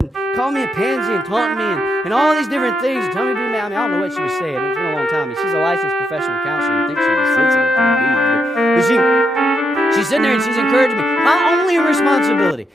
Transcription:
pipe organ
0.15 G4
0.54 A4
0.75 G4
0.95 F4
1.35 D#4
1.56 F4
1.75 G4
2.15 D#4
2.55 F4
2.95 F#4
3.15 G4
3.35 A4
3.75 D4
4.16 F#4
4.56 G4
4.76 A4
4.96 A#4
5.36 G4
6.17 F4
6.57 D4
6.96 E4 C5
7.16 D4
7.36 C4
7.76 A#3
7.95 C4
8.15 D4
8.55 A#3 A#4
8.96 C4
9.35 C#4 A4
9.56 D4
9.75 E4 G4
10.16 A3 A4
10.56 C#4
10.97 D4
11.16 E4
11.36 F4
11.77 D4 F4
11.96 G4
12.17 A4
12.37 A#4

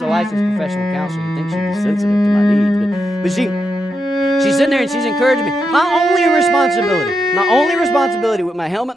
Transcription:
cello
0.08 A3
0.32 G#3
0.56 F#3
1.05 E3
1.51 F#3
1.74 G#3
1.97 G#3
2.92 F#3
3.91 C#4
4.91 D4
5.61 E4
5.85 F4
6.82 G#4
7.08 F#4
7.78 F4

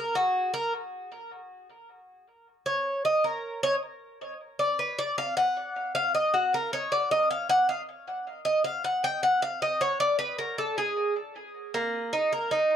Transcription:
cuban tres
Already playing: A#4
0.15 F#4
0.54 A#4
2.66 C#5
3.05 D#5
3.24 A#4
3.63 C#5
4.59 D5
4.79 B4
4.99 D5
5.18 F5
5.37 F#5
5.95 F5
6.15 D#5
6.34 F#4
6.54 A#4
6.73 C#5
6.92 D5
7.11 D#5
7.31 F5
7.49 F#5
7.69 F5
8.45 D#5
8.64 F5
8.84 F#5
9.04 G5
9.23 F#5
9.42 F5
9.62 D#5
9.81 C#5
10.00 D5
10.19 B4
10.39 A#4
10.58 A4
10.78 G#4
11.74 A#3
12.13 D#4
12.33 A#4
12.51 D#4

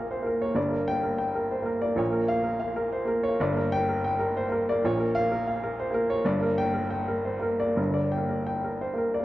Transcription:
upright piano
Already playing: A#1 A#2 A#3 A#4 C#5 F5
0.11 C5
0.22 A#3 A#4
0.42 A#3 C#5
0.55 G1 G2 D5
0.69 A#3
0.73 A#4
0.88 A#3 G5
1.03 A#4
1.18 G5
1.35 A#4
1.51 C5
1.62 A#3 A#4
1.82 A#3 D5
1.96 A#1 A#2 C#5
2.10 A#3 A#4
2.28 A#3 F5
2.43 A#4
2.59 F5
2.76 A#4
2.92 C5
3.05 A#3 A#4
3.23 C#5
3.28 A#3
3.40 G1 G2 D5
3.53 A#3
3.57 A#4
3.72 G5
3.76 A#3
3.89 A#4
4.04 G5
4.19 A#4
4.37 C5
4.48 A#3 A#4
4.69 A#3 D5
4.84 A#1 A#2 C#5
4.97 A#3 A#4
5.15 F5
5.19 A#3
5.32 A#4
5.47 F5
5.63 A#4
5.80 C5
5.91 A#3 A#4
6.10 A#3 C#5
6.25 G1 G2 D5
6.39 A#3 A#4
6.58 A#3 G5
6.74 A#4
6.91 G5
7.08 A#4
7.25 C5
7.39 A#3 A#4
7.60 D5
7.65 A#3
7.76 G1 G2 A#4
7.90 D3 D5
8.12 G5
8.17 A#3
8.29 A#4
8.47 G5
8.64 A#4
8.81 C5
8.94 A#3
8.98 A#4
9.14 D5
9.19 A#3

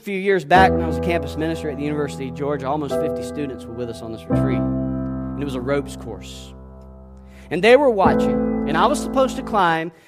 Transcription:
grand piano
0.54 E2 E3 B3 G4 E5
2.89 B3 G4 E5
4.30 C2 C3 C4 E4 D5
8.04 A1 A2 A3 C4 B4

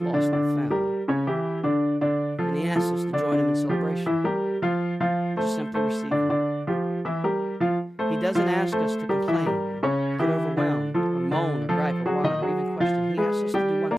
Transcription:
upright piano
0.13 D3 D4 D5
0.32 D3 D4 D5
0.70 G3 G4 A#4
1.08 C#3 C#4 C#5
1.27 E3 E4 G4
1.63 D3 D4 D5
2.01 D3 D4 D5
2.39 F3 F4 A4
2.76 F3 F4 A4
3.13 D3 D4 D5
3.32 D3 D4 D5
3.69 F3 F4 G4
4.06 E3 E4 E5
4.24 G3 G4 A#4
4.62 F3 F4 F5
5.00 F3 F4 F5
5.37 A3 A4 C5
5.74 A3 A4 C5
6.11 D3 D4 D5
6.29 D3 D4 D5
6.67 F3 F4 G4
7.05 E3 E4 E5
7.24 G3 G4 A#4
7.60 F3 F4 F5
7.99 A3 A4 C5
8.35 F3 F4 F5
8.72 A3 A4 C5
9.09 G3 G4 A#4
9.28 E3 E4 E5
9.46 G3 G4 A#4
9.83 C#3 C#4 C#5
10.19 E3 E4 G4
10.57 D3 D4 D5
10.94 F3 F4 A4
11.31 D3 D4 D5
11.69 F3 F4 A4
12.06 F#3 F#4 G#4
12.24 D#3 D#4 D#5
12.42 F#3 F#4 G#4
12.80 F3 F4 F5
13.17 G#3 G#4 B4
13.54 G3 G4 G5
13.91 A#3 A#4 D5

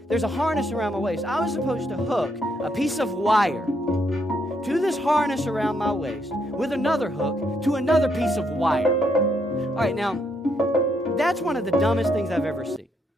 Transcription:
felt piano
Already playing: F2 G#3 C4 F4 G#4
0.10 F2 C5
0.32 F4
0.53 G#3 G#5
0.75 C5
0.96 G#3 F4
1.17 C5
1.38 G#3 G#5
1.58 C3 C5
1.78 C4 F4
1.98 A#2 C#5
2.20 F4
2.42 A#3 A#5
2.60 C#5
2.81 A#3 F4
3.02 C#5
3.26 A#3 A#5
3.46 F3 C#5
3.67 C#4 F4
3.88 F#2 C#5
4.08 F#4
4.29 A#3 A#5
4.51 C#5
4.70 A#3 F#4
4.93 C#5
5.16 A#3 A#5
5.38 C#3 C#5
5.62 C#4 F#4
5.85 C#2 C#5
6.09 F4
6.31 G#3 G#5
6.53 C#5
6.74 G#3 F4
6.86 C#5
6.98 C#5
7.19 G#3 C5 G#5
7.42 G#2 C#5
7.65 C#4 F4
7.88 F2 D#5
8.21 G#3 F5
8.55 C4
8.71 D#5
8.85 F4 C5
9.02 C#5
9.15 G#3 C5
9.50 C3
9.79 A#2 A#4
10.13 A#3
10.45 C#4
10.60 C#5
10.74 F4 C5
11.05 A#3 A#4
11.40 F3
11.73 F#2 C#5
12.04 A#3 D#5
12.36 C#4
12.67 F#4

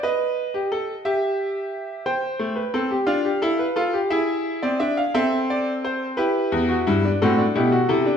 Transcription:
grand piano
0.03 B4 D#5
0.54 G4
0.72 A4
1.05 G4 E5
2.06 C5 G5
2.39 A3
2.56 B4
2.74 C4 A4
2.91 G4
3.07 D4 F4 F5
3.25 G4
3.42 E4 A4
3.59 B4
3.76 F4 A4
3.93 G4
4.10 E4 G#4 E5
4.63 C4 D5
4.80 D4 E5
4.97 F5
5.14 C4 A4 E5
5.50 D5
5.85 C5
6.17 E4 G4 B4
6.52 E2
6.69 F#4
6.87 G2 E4
7.05 D4
7.22 A2 C4 F#4 A4
7.38 D4
7.55 B2 E4 G4
7.72 F#4
7.89 C3 E4 A4
8.06 D4

